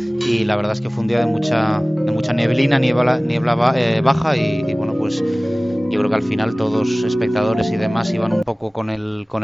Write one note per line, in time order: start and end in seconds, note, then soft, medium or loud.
0.00 1.13 F2 medium
0.00 0.24 G#3 soft
0.00 0.11 F4 soft
0.07 0.51 C3 soft
0.11 0.18 F4 soft
0.18 0.25 F4 soft
0.25 0.31 F4 soft
0.34 0.79 G#3 soft
0.62 1.06 C3 soft
0.89 1.17 G#3 soft
1.17 1.26 D#3 medium
1.17 1.26 G3 soft
1.17 1.24 D#4 soft
1.17 1.43 A#4 medium
1.17 1.43 F5 medium
1.24 1.35 D#3 soft
1.24 1.35 G3 soft
1.24 1.32 D#4 soft
1.32 1.44 D#3 soft
1.32 1.43 G3 soft
1.32 1.41 D#4 soft
1.41 1.52 D#3 soft
1.41 1.52 G3 soft
1.41 1.48 D#4 soft
1.41 1.69 G4 medium
1.41 1.69 D#5 medium
1.48 1.61 D#3 soft
1.48 1.60 G3 soft
1.48 1.56 D#4 soft
1.56 1.64 D#4 soft
1.60 1.70 D#3 soft
1.60 1.69 G3 soft
1.60 1.71 D#4 soft
1.69 1.79 D#3 soft
1.69 1.77 G3 soft
1.69 1.80 D#4 soft
1.69 1.97 F4 medium
1.69 1.97 C#5 medium
1.77 1.89 D#3 soft
1.77 1.86 G3 soft
1.77 1.87 D#4 soft
1.86 1.95 D#3 soft
1.86 1.95 G3 soft
1.86 1.95 D#4 soft
1.97 2.07 C3 medium
1.97 2.06 D#3 soft
1.97 2.05 A#3 soft
1.97 2.23 D#4 medium
1.97 2.23 C5 medium
2.05 2.16 C3 soft
2.05 2.17 D#3 soft
2.05 2.13 A#3 soft
2.13 2.26 C3 medium
2.13 2.26 D#3 soft
2.13 2.21 A#3 soft
2.21 2.29 A#3 soft
2.21 2.37 D#5 medium
2.25 2.37 C3 soft
2.25 2.34 D#3 soft
2.25 2.37 A#3 soft
2.25 2.37 G4 medium
2.34 2.46 C3 medium
2.34 2.42 D#3 soft
2.34 2.44 A#3 soft
2.34 2.51 C5 medium
2.39 2.52 D#3 soft
2.39 2.51 D#4 medium
2.44 2.56 C3 soft
2.44 2.51 A#3 soft
2.51 2.61 D#3 soft
2.51 2.59 A#3 soft
2.51 2.64 F4 medium
2.51 2.64 D5 medium
2.56 2.65 C3 medium
2.56 2.67 A#3 soft
2.61 2.75 D#3 soft
2.61 2.78 A#4 medium
2.65 2.75 C3 soft
2.65 2.75 A#3 soft
2.65 2.78 D4 medium
2.78 2.86 D#3 medium
2.78 2.85 F3 soft
2.78 2.86 A#3 medium
2.78 3.03 D#4 medium
2.78 3.03 C5 medium
2.85 2.96 D#3 soft
2.85 2.93 F3 soft
2.85 2.94 A#3 soft
2.93 3.05 D#3 soft
2.93 3.00 F3 soft
2.93 3.03 A#3 soft
3.00 3.08 F3 soft
3.00 3.12 A#3 soft
3.00 3.55 A#4 medium
3.05 3.13 D#3 soft
3.05 3.16 F3 soft
3.05 3.55 D#4 medium
3.12 3.22 D#3 soft
3.12 3.21 A#3 soft
3.16 3.25 F3 soft
3.21 3.30 D#3 soft
3.21 3.30 A#3 soft
3.25 3.33 F3 soft
3.30 3.39 D#3 soft
3.30 3.41 F3 soft
3.30 3.38 A#3 soft
3.38 3.48 D#3 soft
3.38 3.49 F3 soft
3.38 3.45 A#3 soft
3.45 3.55 D#3 soft
3.45 3.55 F3 soft
3.45 3.55 A#3 soft
3.57 3.67 D#3 medium
3.57 3.67 F3 medium
3.57 3.66 A#3 medium
3.57 3.65 G4 medium
3.65 3.75 D#3 medium
3.65 3.76 F3 soft
3.65 3.73 A#3 medium
3.65 3.73 G4 medium
3.73 3.83 D#3 medium
3.73 3.84 F3 soft
3.73 3.83 A#3 medium
3.73 3.81 G4 medium
3.81 3.92 D#3 medium
3.81 3.93 F3 soft
3.81 3.91 A#3 medium
3.81 3.89 G4 medium
3.89 4.02 D#3 medium
3.89 3.99 A#3 medium
3.89 3.97 G4 medium
3.93 4.03 F3 soft
3.93 4.04 G4 medium
3.99 4.10 D#3 medium
3.99 4.11 F3 soft
3.99 4.07 A#3 medium
4.04 4.17 A#3 soft
4.04 4.12 G4 medium
4.10 4.20 D#3 medium
4.10 4.20 F3 soft
4.10 4.19 G4 medium
4.17 4.28 D#3 medium
4.17 4.29 F3 soft
4.17 4.27 A#3 medium
4.17 4.27 G4 medium
4.27 4.35 D#3 medium
4.27 4.35 F3 soft
4.27 4.33 A#3 medium
4.27 4.34 G4 medium
4.37 4.47 B2 medium
4.37 4.46 F#3 soft
4.37 4.45 C#4 medium
4.37 4.62 F#4 medium
4.37 4.63 D#5 medium
4.45 4.56 B2 soft
4.45 4.55 F#3 soft
4.45 4.53 C#4 soft
4.53 4.66 B2 soft
4.53 4.65 F#3 soft
4.53 4.61 C#4 soft
4.61 4.73 F#3 soft
4.61 4.69 C#4 soft
4.61 4.89 F4 medium
4.61 4.89 C#5 medium
4.66 4.76 B2 soft
4.66 4.79 C#4 soft
4.73 4.85 B2 soft
4.73 4.83 F#3 soft
4.79 4.87 C#4 soft
4.83 4.95 B2 soft
4.83 4.92 F#3 soft
4.83 4.95 C#4 soft
4.91 5.00 F#3 soft
4.91 5.15 D#4 medium
4.91 5.16 B4 medium
4.95 5.06 B2 medium
4.95 5.02 C#4 soft
5.00 5.08 F#3 soft
5.00 5.14 C#4 soft
5.06 5.14 B2 soft
5.06 5.14 F#3 soft
5.17 5.27 G#2 medium
5.17 5.27 F#3 medium
5.17 5.25 B3 medium
5.17 5.42 D#4 medium
5.17 5.42 A#4 medium
5.25 5.37 G#2 medium
5.25 5.36 F#3 soft
5.25 5.33 B3 soft
5.33 5.46 G#2 medium
5.33 5.45 F#3 soft
5.33 5.42 B3 soft
5.42 5.55 G#2 medium
5.42 5.53 F#3 soft
5.42 5.51 B3 soft
5.42 5.68 F4 medium
5.42 5.68 C#5 medium
5.51 5.61 F#3 soft
5.51 5.60 B3 soft
5.55 5.65 G#2 medium
5.60 5.70 F#3 soft
5.60 5.69 B3 soft
5.65 5.76 G#2 medium
5.65 5.78 B3 soft
5.69 5.81 F#3 soft
5.69 5.95 D#4 soft
5.69 5.94 B4 medium
5.76 5.86 G#2 medium
5.76 5.86 B3 soft
5.81 5.93 F#3 soft
5.86 5.93 G#2 medium
5.86 5.93 B3 soft
5.96 6.05 B2 medium
5.96 6.05 F#3 medium
5.96 6.21 B3 medium
5.96 6.03 C#4 medium
5.96 6.21 G#4 medium
6.03 6.14 B2 soft
6.03 6.13 F#3 soft
6.03 6.10 C#4 soft
6.10 6.23 B2 medium
6.10 6.22 F#3 soft
6.10 6.18 C#4 medium
6.18 6.27 C#4 soft
6.22 6.32 B2 soft
6.22 6.30 F#3 soft
6.22 6.72 B3 medium
6.22 6.73 F#4 medium
6.27 6.39 F#3 soft
6.27 6.34 C#4 medium
6.32 6.41 B2 medium
6.32 6.41 C#4 soft
6.39 6.51 B2 soft
6.39 6.48 F#3 soft
6.39 6.49 C#4 medium
6.48 6.60 B2 medium
6.48 6.57 F#3 soft
6.48 6.56 C#4 soft
6.56 6.72 B2 soft
6.56 6.64 F#3 soft
6.56 6.64 C#4 soft
6.64 6.72 F#3 soft
6.64 6.72 C#4 soft
6.74 6.84 B2 medium
6.74 6.83 F#3 medium
6.74 6.82 B3 medium
6.74 6.82 C#4 medium
6.74 6.81 F#4 medium
6.81 6.94 B2 medium
6.81 6.93 F#3 soft
6.81 6.89 B3 medium
6.81 6.90 C#4 soft
6.81 6.89 F#4 medium
6.89 7.01 F#3 soft
6.89 6.96 B3 medium
6.89 6.98 C#4 medium
6.89 6.97 F#4 medium
6.94 7.06 B2 medium
6.94 7.04 B3 medium
6.94 7.07 C#4 medium
6.94 7.04 F#4 medium
7.01 7.10 F#3 soft
7.01 7.12 B3 medium
7.01 7.13 F#4 medium
7.06 7.15 B2 medium
7.06 7.18 F#3 soft
7.06 7.15 C#4 medium
7.12 7.26 B2 medium
7.12 7.21 B3 medium
7.12 7.22 C#4 medium
7.12 7.21 F#4 medium
7.18 7.27 F#3 soft
7.18 7.29 B3 medium
7.18 7.30 C#4 medium
7.18 7.29 F#4 medium
7.26 7.37 B2 medium
7.26 7.34 F#3 medium
7.26 7.36 B3 medium
7.26 7.38 C#4 soft
7.26 7.36 F#4 medium
7.34 7.51 B2 medium
7.34 7.42 F#3 soft
7.34 7.43 B3 medium
7.34 7.44 F#4 medium
7.38 7.46 C#4 medium
7.42 7.51 F#3 soft
7.42 7.49 B3 medium
7.42 7.51 C#4 medium
7.42 7.50 F#4 medium
7.54 7.62 F3 medium
7.54 7.62 G3 medium
7.54 7.61 A3 medium
7.54 7.78 A4 medium
7.54 7.79 F5 loud
7.61 7.71 F3 medium
7.61 7.72 G3 soft
7.61 7.69 A3 soft
7.69 7.79 F3 medium
7.69 7.81 G3 soft
7.69 7.78 A3 soft
7.78 7.88 F3 medium
7.78 7.90 G3 soft
7.78 7.87 A3 soft
7.78 8.04 G4 medium
7.78 8.04 E5 loud
7.87 7.97 F3 medium
7.87 8.00 G3 soft
7.87 7.95 A3 soft
7.95 8.05 F3 medium
7.95 8.02 A3 soft
8.00 8.09 G3 soft
8.00 8.11 A3 soft
8.05 8.14 F3 medium
8.05 8.18 G3 soft
8.05 8.30 F4 medium
8.05 8.30 D5 medium
8.11 8.22 F3 medium
8.11 8.18 A3 soft
8.18 8.29 G3 soft
8.18 8.29 A3 soft
8.22 8.29 F3 medium
8.31 8.39 D3 medium
8.31 8.39 F3 medium
8.31 8.40 C4 medium
8.31 8.43 E4 medium
8.31 8.43 C5 loud
8.39 8.43 D3 medium
8.39 8.43 F3 soft
8.39 8.43 C4 soft